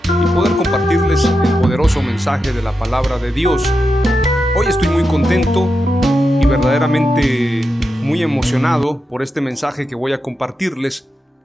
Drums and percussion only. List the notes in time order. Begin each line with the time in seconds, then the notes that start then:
0.04 kick, hi-hat pedal, ride
0.25 snare
0.44 snare, ride
0.64 kick, ride
1.24 snare, hi-hat pedal
1.44 snare
1.63 floor tom
1.84 kick, crash
2.44 kick, hi-hat pedal, ride
2.85 ride
3.04 kick, ride
3.63 kick, hi-hat pedal, ride
4.04 snare, ride
4.23 kick, ride
4.83 kick, hi-hat pedal, ride
5.03 snare
5.23 snare
5.42 kick, ride
6.02 kick, snare, hi-hat pedal, ride
6.43 kick, ride
6.62 kick, ride
7.22 kick, hi-hat pedal, ride
7.63 ride
7.82 kick, ride
8.42 kick, hi-hat pedal, ride